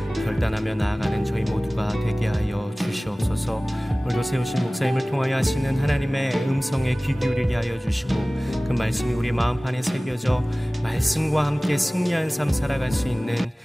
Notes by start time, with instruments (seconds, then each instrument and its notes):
Already playing: fingered electric bass G1, reed electric piano A2 G3 C4 D4 F#4 B4, string section C3 G3 D4 B4
0.09 nylon-string guitar F#4
0.15 nylon-string guitar E4, closed hi-hat
0.38 kick
0.57 closed hi-hat
0.81 kick
0.97 reed electric piano C3 G3
1.02 fingered electric bass C2, string section A#3 D#4, reed electric piano D#4 A#4, nylon-string guitar G4, snare, closed hi-hat
1.42 reed electric piano C3 G3
1.46 fingered electric bass A#1, reed electric piano D#4 A#4, closed hi-hat
1.70 closed hi-hat
1.87 reed electric piano A2 F#3, string section B2 A3 D4, closed hi-hat
1.91 fingered electric bass A1, reed electric piano D4 B4, nylon-string guitar F#4
2.34 kick, closed hi-hat
2.77 snare, closed hi-hat
3.05 muted fingered electric bass stroke
3.18 reed electric piano A2 F#3 A5, string section C3, kick, closed hi-hat
3.23 fingered electric bass A1, string section A3, reed electric piano C4 D4
3.46 reed electric piano G5, closed hi-hat
3.65 reed electric piano A5, closed hi-hat
3.89 reed electric piano F#5, kick
4.10 nylon-string guitar F#4, reed electric piano F#5, closed hi-hat
4.54 reed electric piano C4 F#4 E5, snare, closed hi-hat
4.84 nylon-string guitar G4
4.98 reed electric piano E4 A4 D5, closed hi-hat
5.24 reed electric piano F#4 C5, closed hi-hat
5.40 fingered electric bass A1, reed electric piano A2 G3 B3, string section G3 B4, kick, closed hi-hat
5.45 reed electric piano C4 D4, nylon-string guitar A4
5.87 kick, closed hi-hat
6.31 nylon-string guitar A4, snare, closed hi-hat
6.57 muted fingered electric bass stroke
6.72 closed hi-hat
6.77 fingered electric bass G1
6.99 closed hi-hat
7.21 nylon-string guitar B4, closed hi-hat
7.44 kick
7.62 closed hi-hat
7.87 kick
8.04 reed electric piano C3 G3, string section C3 A#3
8.08 fingered electric bass C2, reed electric piano A#3 D#4, string section D#4, nylon-string guitar A#4, snare, closed hi-hat
8.48 reed electric piano C3 G3
8.52 fingered electric bass A#1, reed electric piano A#3 D#4, closed hi-hat
8.77 closed hi-hat
8.93 reed electric piano A2 A3, string section B2 A3 D4, closed hi-hat
8.97 fingered electric bass A1, reed electric piano D4 F#4, nylon-string guitar F#4
9.40 kick, closed hi-hat
9.67 closed hi-hat
9.84 snare, closed hi-hat
10.11 muted fingered electric bass stroke
10.23 reed electric piano A2 C4, string section C3 F#3, closed hi-hat
10.28 fingered electric bass A1, reed electric piano D4 F#4, kick
10.52 closed hi-hat
10.74 closed hi-hat
10.97 kick
11.16 closed hi-hat
11.45 closed hi-hat
11.59 reed electric piano A4 D5, closed hi-hat
11.63 snare
11.85 reed electric piano F#4 C5
12.03 reed electric piano E4 A4, closed hi-hat
12.29 reed electric piano C4 F#4, closed hi-hat
12.46 fingered electric bass A1, reed electric piano A2 G3 C4, string section G3 B4, kick, closed hi-hat
12.51 reed electric piano D4 B4
12.89 reed electric piano A2 G3 B3
12.93 reed electric piano D4 B4, kick, closed hi-hat
12.99 reed electric piano C4
13.37 snare, closed hi-hat